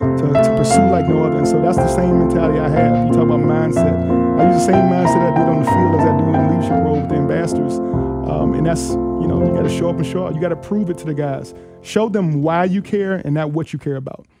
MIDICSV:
0, 0, Header, 1, 2, 480
1, 0, Start_track
1, 0, Key_signature, -1, "major"
1, 0, Tempo, 693642
1, 499, Time_signature, 6, 3, 24, 8
1, 974, Tempo, 670391
1, 2414, Tempo, 648649
1, 4334, Tempo, 709220
1, 4814, Tempo, 790514
1, 5294, Tempo, 888889
1, 5774, Tempo, 1025641
1, 8148, End_track
2, 0, Start_track
2, 0, Title_t, "Grand piano"
2, 0, Program_c, 0, 0
2, 0, Control_c, 0, 64, 127
2, 0, Note_on_c, 0, 41, 62
2, 0, Note_on_c, 0, 48, 51
2, 0, Note_on_c, 0, 57, 49
2, 0, Note_on_c, 0, 60, 54
2, 0, Note_on_c, 0, 69, 58
2, 0, Note_on_c, 0, 77, 83
2, 14, Note_off_c, 0, 48, 0
2, 14, Note_on_c, 0, 48, 50
2, 240, Note_on_c, 0, 76, 88
2, 255, Note_off_c, 0, 57, 0
2, 265, Note_on_c, 0, 57, 54
2, 470, Note_off_c, 0, 41, 0
2, 475, Note_off_c, 0, 60, 0
2, 485, Note_off_c, 0, 48, 0
2, 487, Note_off_c, 0, 77, 0
2, 487, Note_on_c, 0, 77, 70
2, 496, Note_off_c, 0, 57, 0
2, 497, Note_off_c, 0, 69, 0
2, 497, Note_on_c, 0, 69, 47
2, 498, Note_off_c, 0, 76, 0
2, 503, Note_on_c, 0, 41, 42
2, 509, Control_c, 0, 64, 0
2, 620, Control_c, 0, 64, 127
2, 746, Note_on_c, 0, 57, 32
2, 746, Note_on_c, 0, 60, 28
2, 746, Note_on_c, 0, 65, 36
2, 942, Note_off_c, 0, 77, 0
2, 972, Note_off_c, 0, 57, 0
2, 975, Note_off_c, 0, 65, 0
2, 978, Note_off_c, 0, 60, 0
2, 983, Note_on_c, 0, 57, 33
2, 986, Note_on_c, 0, 65, 36
2, 989, Note_on_c, 0, 60, 30
2, 1187, Note_off_c, 0, 69, 0
2, 1229, Note_on_c, 0, 36, 43
2, 1233, Note_on_c, 0, 72, 40
2, 1242, Note_on_c, 0, 79, 54
2, 1365, Note_off_c, 0, 57, 0
2, 1367, Note_off_c, 0, 65, 0
2, 1368, Note_off_c, 0, 60, 0
2, 1475, Note_on_c, 0, 57, 32
2, 1479, Note_on_c, 0, 65, 38
2, 1480, Note_on_c, 0, 60, 29
2, 1693, Note_off_c, 0, 57, 0
2, 1701, Note_off_c, 0, 60, 0
2, 1703, Note_off_c, 0, 65, 0
2, 1704, Note_on_c, 0, 57, 34
2, 1712, Note_on_c, 0, 60, 32
2, 1713, Note_on_c, 0, 65, 38
2, 1893, Note_off_c, 0, 57, 0
2, 1898, Note_off_c, 0, 60, 0
2, 1899, Note_off_c, 0, 65, 0
2, 1910, Note_off_c, 0, 41, 0
2, 1916, Note_off_c, 0, 72, 0
2, 1921, Note_off_c, 0, 36, 0
2, 1943, Note_on_c, 0, 46, 49
2, 1944, Note_on_c, 0, 72, 42
2, 1944, Note_on_c, 0, 77, 65
2, 1946, Control_c, 0, 64, 0
2, 1970, Note_off_c, 0, 79, 0
2, 2053, Control_c, 0, 64, 127
2, 2180, Note_on_c, 0, 58, 36
2, 2183, Note_on_c, 0, 60, 31
2, 2190, Note_on_c, 0, 65, 37
2, 2411, Note_off_c, 0, 58, 0
2, 2417, Note_off_c, 0, 60, 0
2, 2417, Note_off_c, 0, 65, 0
2, 2422, Note_on_c, 0, 58, 31
2, 2428, Note_on_c, 0, 60, 30
2, 2428, Note_on_c, 0, 65, 34
2, 2635, Note_off_c, 0, 72, 0
2, 2635, Note_off_c, 0, 77, 0
2, 2667, Note_on_c, 0, 41, 49
2, 2670, Note_on_c, 0, 76, 64
2, 2811, Note_off_c, 0, 58, 0
2, 2814, Note_off_c, 0, 65, 0
2, 2815, Note_off_c, 0, 60, 0
2, 2909, Note_on_c, 0, 58, 35
2, 2914, Note_on_c, 0, 60, 32
2, 2918, Note_on_c, 0, 65, 39
2, 3135, Note_on_c, 0, 77, 61
2, 3141, Note_off_c, 0, 58, 0
2, 3141, Note_off_c, 0, 60, 0
2, 3144, Note_off_c, 0, 65, 0
2, 3152, Note_on_c, 0, 58, 36
2, 3152, Note_on_c, 0, 60, 36
2, 3155, Note_on_c, 0, 65, 42
2, 3164, Note_off_c, 0, 76, 0
2, 3340, Note_off_c, 0, 58, 0
2, 3340, Note_off_c, 0, 60, 0
2, 3341, Note_off_c, 0, 65, 0
2, 3357, Note_off_c, 0, 46, 0
2, 3365, Note_off_c, 0, 41, 0
2, 3385, Note_off_c, 0, 77, 0
2, 3386, Note_on_c, 0, 79, 70
2, 3388, Note_on_c, 0, 76, 50
2, 3392, Note_on_c, 0, 48, 47
2, 3393, Control_c, 0, 64, 0
2, 3544, Control_c, 0, 64, 127
2, 3604, Note_off_c, 0, 79, 0
2, 3621, Note_on_c, 0, 58, 34
2, 3621, Note_on_c, 0, 82, 64
2, 3622, Note_on_c, 0, 60, 30
2, 3629, Note_on_c, 0, 64, 37
2, 3851, Note_on_c, 0, 79, 63
2, 3858, Note_off_c, 0, 58, 0
2, 3859, Note_off_c, 0, 60, 0
2, 3862, Note_off_c, 0, 64, 0
2, 3864, Note_off_c, 0, 82, 0
2, 3869, Note_on_c, 0, 58, 30
2, 3870, Note_on_c, 0, 60, 29
2, 3873, Note_on_c, 0, 64, 34
2, 4065, Note_off_c, 0, 76, 0
2, 4082, Note_on_c, 0, 82, 66
2, 4097, Note_off_c, 0, 79, 0
2, 4101, Note_on_c, 0, 43, 43
2, 4247, Note_off_c, 0, 58, 0
2, 4247, Note_off_c, 0, 60, 0
2, 4249, Note_off_c, 0, 64, 0
2, 4315, Note_on_c, 0, 81, 53
2, 4316, Note_on_c, 0, 58, 30
2, 4324, Note_on_c, 0, 60, 28
2, 4326, Note_on_c, 0, 64, 34
2, 4337, Note_off_c, 0, 82, 0
2, 4554, Note_off_c, 0, 58, 0
2, 4557, Note_on_c, 0, 79, 52
2, 4563, Note_off_c, 0, 60, 0
2, 4564, Note_on_c, 0, 58, 31
2, 4566, Note_off_c, 0, 81, 0
2, 4568, Note_off_c, 0, 64, 0
2, 4573, Note_on_c, 0, 60, 27
2, 4578, Note_on_c, 0, 64, 33
2, 4763, Note_off_c, 0, 58, 0
2, 4768, Note_off_c, 0, 60, 0
2, 4771, Note_off_c, 0, 64, 0
2, 4791, Note_off_c, 0, 48, 0
2, 4791, Note_off_c, 0, 79, 0
2, 4797, Note_off_c, 0, 43, 0
2, 4803, Note_on_c, 0, 77, 49
2, 4808, Note_on_c, 0, 41, 39
2, 4812, Note_on_c, 0, 69, 33
2, 4822, Control_c, 0, 64, 0
2, 4930, Control_c, 0, 64, 127
2, 5039, Note_on_c, 0, 57, 26
2, 5046, Note_on_c, 0, 60, 25
2, 5047, Note_on_c, 0, 65, 28
2, 5283, Note_off_c, 0, 57, 0
2, 5286, Note_off_c, 0, 60, 0
2, 5286, Note_off_c, 0, 65, 0
2, 5292, Note_on_c, 0, 57, 24
2, 5295, Note_on_c, 0, 60, 23
2, 5295, Note_on_c, 0, 65, 27
2, 5520, Note_on_c, 0, 36, 35
2, 5677, Note_off_c, 0, 57, 0
2, 5679, Note_off_c, 0, 60, 0
2, 5679, Note_off_c, 0, 65, 0
2, 5771, Note_on_c, 0, 57, 23
2, 5776, Note_on_c, 0, 60, 22
2, 5777, Note_on_c, 0, 65, 26
2, 5979, Note_off_c, 0, 77, 0
2, 5982, Note_off_c, 0, 69, 0
2, 5996, Note_off_c, 0, 57, 0
2, 5998, Note_off_c, 0, 65, 0
2, 6000, Note_off_c, 0, 60, 0
2, 6003, Note_on_c, 0, 57, 22
2, 6005, Note_on_c, 0, 65, 28
2, 6007, Note_on_c, 0, 60, 23
2, 6155, Note_off_c, 0, 41, 0
2, 6162, Note_on_c, 0, 41, 28
2, 6191, Note_on_c, 0, 48, 26
2, 6196, Note_off_c, 0, 57, 0
2, 6197, Note_off_c, 0, 65, 0
2, 6199, Note_off_c, 0, 60, 0
2, 6222, Note_off_c, 0, 36, 0
2, 6222, Note_on_c, 0, 53, 26
2, 6244, Note_on_c, 0, 72, 40
2, 6249, Control_c, 0, 64, 0
2, 6252, Note_on_c, 0, 57, 25
2, 6279, Note_on_c, 0, 60, 26
2, 6313, Note_on_c, 0, 69, 33
2, 6345, Control_c, 0, 64, 127
2, 7601, Note_off_c, 0, 41, 0
2, 7630, Note_off_c, 0, 48, 0
2, 7661, Note_off_c, 0, 53, 0
2, 7683, Note_off_c, 0, 72, 0
2, 7692, Note_off_c, 0, 57, 0
2, 7718, Note_off_c, 0, 60, 0
2, 7753, Note_off_c, 0, 69, 0
2, 8148, End_track
0, 0, End_of_file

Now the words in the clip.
to to pursue like no other. And so that's the same mentality I have. You talk about mindset. I use the same mindset I did on the field as I do in leadership role with the ambassadors, um, and that's you know you got to show up and show out. You got to prove it to the guys. Show them why you care and not what you care about.